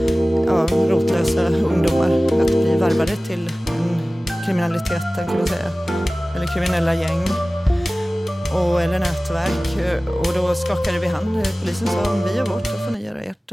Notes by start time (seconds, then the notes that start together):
Already playing: A#3 E4 G4 A#4
0.08 E2, kick, ride
0.48 E2
0.67 G2, kick, hi-hat pedal, ride
0.71 A#3 E4 G4 A#4
1.09 E3 A#3 D4, ride
1.27 E2, kick, ride
1.69 E3 G3 A#3 D4 E4 G4
1.87 F2 C4 C5, kick, hi-hat pedal, ride
1.91 E4 G4
2.28 A#3 E4 G4 A#4, ride
2.47 G2, kick, ride
2.89 snare
3.06 A2, kick, hi-hat pedal, ride
3.49 ride
3.66 A#2 E3 A#3 D4, kick, ride
4.26 A2 G5, kick, hi-hat pedal, ride
4.71 E5
4.86 G2 F5, kick, ride
5.27 G2 G3 B3 F4 A4
5.46 F2 D5, kick, hi-hat pedal, ride
5.87 G3 B3 F4 A4 F5, ride
6.06 D2, kick, ride
6.10 E5
6.47 F5, ride
6.66 E2 E5, kick, hi-hat pedal, ride
7.08 C#5, ride
7.25 F2, kick, snare, ride
7.30 D5
7.67 F4, kick
7.85 G2, kick, hi-hat pedal, ride
7.89 A4
8.27 D5, ride
8.45 D#2, kick, ride
9.04 D2, kick, hi-hat pedal, ride
9.46 E3 A#3 D4, snare, ride
9.64 C2, kick, ride
10.08 A#4
10.24 E2 C5, kick, hi-hat pedal, ride
10.66 ride
10.84 F2, kick, ride
11.27 A4
11.44 F#2, kick, hi-hat pedal, ride
11.65 snare
11.85 F4 A4 C5, snare, ride
12.04 G2 D5, kick, ride
12.46 ride
12.64 A2, kick, hi-hat pedal, ride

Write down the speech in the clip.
ja, rotlösa ungdomar att bli värvade till en kriminaliteten kan man säga. Eller kriminella gäng. Och, eller nätverk. Och då skakade vi hand. Polisen sa vi gör vårt, då får ni göra ert.